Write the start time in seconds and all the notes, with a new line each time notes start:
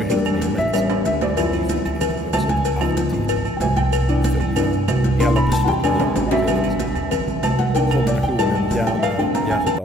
Already playing: E2
0.09 G3 A#3 D4, cowbell, high conga, low agogo, maracas
0.26 high conga, low agogo, claves, maracas
0.41 cowbell, high conga, maracas
0.57 A1 E5, high conga, maracas
0.73 G3 B3 C#4 E5, cowbell, high conga, low agogo, claves, maracas
0.89 high conga, high timbale, low agogo, maracas
1.05 D2 E5, cowbell, high conga, maracas
1.21 D5, cowbell, high conga, low timbale, low agogo, maracas
1.37 F3 C4 E4, cowbell, high conga, low agogo, claves, maracas
1.53 high conga, low agogo, maracas
1.69 cowbell, high conga, low agogo, maracas
1.85 D2, high conga, low agogo, maracas
2.01 cowbell, high conga, low conga, low agogo, claves, maracas
2.17 high conga, maracas
2.33 C#2 A5, cowbell, high conga, low timbale, low agogo, claves, maracas
2.49 G#5, cowbell, high conga, maracas
2.65 cowbell, high conga, low agogo, maracas
2.81 F3 B3 D#4, high conga, low agogo, claves, maracas
2.97 cowbell, high conga, maracas
3.13 G#1, high conga, maracas
3.29 cowbell, high conga, low agogo, claves, maracas
3.44 A#1, high conga, low agogo, maracas
3.57 C2 G5, high conga, maracas
3.61 G#5, cowbell, low timbale
3.76 G5, cowbell, high conga, low agogo, maracas
3.93 cowbell, high conga, low agogo, claves, maracas
4.08 E3 B3 D4, high conga, low agogo, maracas
4.24 cowbell, high conga, low agogo, maracas
4.40 G2, high conga, low agogo, maracas
4.56 E3 B3 D4, cowbell, high conga, low conga, low agogo, claves, maracas
4.72 high conga, maracas
4.88 C2, cowbell, high conga, low timbale, low agogo, claves, maracas
5.04 cowbell, high conga, maracas
5.19 E3 B3 D4 C6, cowbell, high conga, low agogo, maracas
5.36 B5, high conga, low agogo, claves, maracas
5.52 A5, cowbell, high conga, maracas
5.64 E2 F#5, high bongo, maracas
5.68 G5
5.83 G#3 C4 D4 G#5, cowbell, low bongo, low agogo, claves, maracas
5.99 A#1, low bongo, high conga, high timbale, low agogo, maracas
6.15 A1, cowbell, low bongo, high conga, low timbale, maracas
6.27 D#5, cowbell, low bongo
6.32 E5, high conga, low timbale, low agogo, maracas
6.47 C3 G3 B3, cowbell, high conga, low agogo, claves, maracas
6.64 high conga, low agogo, maracas
6.79 cowbell, high conga, low agogo, maracas
6.95 E2, high conga, low agogo, maracas
7.11 cowbell, high conga, low conga, low agogo, claves, maracas
7.28 high conga, low conga, maracas
7.43 C2 A5, cowbell, high conga, low timbale, low agogo, claves, maracas
7.59 F#5, cowbell, high conga, maracas
7.75 D#3 A#3 D4 G5, cowbell, low agogo, maracas
7.91 A#4, high conga, low agogo, claves, maracas
8.07 D5, cowbell, high conga, maracas
8.23 F2 G5, maracas
8.38 G3 A3 D#4 A5, cowbell, high conga, low agogo, claves, maracas
8.55 high conga, low agogo, maracas
8.71 A#1, cowbell, high conga, maracas
8.87 G5, cowbell, high conga, low agogo, maracas
8.98 E5
9.03 F5, cowbell, high conga, low agogo, claves, maracas
9.18 D3 A3 C4 G5, high conga, low agogo, maracas
9.35 A#5, cowbell, high conga, low agogo, maracas
9.50 F2 G#5, high conga, low agogo, maracas
9.66 A5, cowbell, high conga, low conga, low agogo, claves, maracas